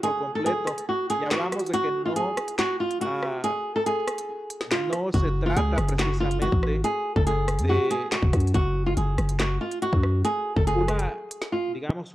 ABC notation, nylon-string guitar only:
X:1
M:4/4
L:1/16
Q:1/4=141
K:F#m
V:1 name="Nylon-string guitar"
G3 A G4 F2 G2 F4 | F3 ^E G4 F2 E2 F4 | G3 A G8 ^E2 z2 | F3 ^E G4 F2 E2 F4 |
G3 A G4 F2 G2 F4 | F3 ^E G4 F2 E2 F4 | G3 A G8 ^E2 z2 |]